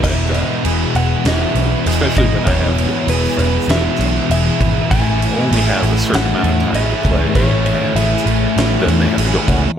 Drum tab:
CC |xxxxxxxx|xxxxxxxx|xxxxxxxx|xxxxxxxx|
SD |----o---|----o---|----o---|----o---|
BD |o------o|o------o|o------o|o------o|